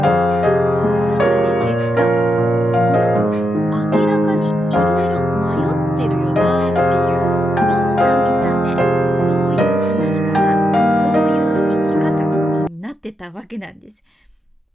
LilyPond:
<<
  \new Staff \with { instrumentName = "Felt piano" } { \time 4/4 \key f \minor \tempo 4 = 76 << { f''8 ees''4 des''4 bes'4 f''16 ees''16~ | ees''4 c''4 f''4. r8 | ees''8 f''4 g''8 f''4 c''8. r16 | ees''4 g''8 f''8 ees''4. r8 | } \\ { <aes' c''>8 <g' aes'>4 <f' bes'>4 <des' f'>4~ <des' f'>16 <aes' c''>16~ | <aes' c''>4 <ees' aes'>4 <aes' c''>2 | <aes' c''>8 <aes' c''>4. <aes' c''>4 <f' aes'>4 | bes'2 bes'2 | } >> }
  \new Staff \with { instrumentName = "Felt piano" } { \clef bass \time 4/4 \key f \minor f,8 c8 aes8 c8 bes,8 f8 bes,8 f8 | aes,8 ees8 aes8 ees8 f,8 c8 ees8 c8 | f,8 c8 f8 aes8 c'8 f8 c8 f8 | g,8 ees8 g8 bes8 ees'8 g8 ees8 g8 | }
>>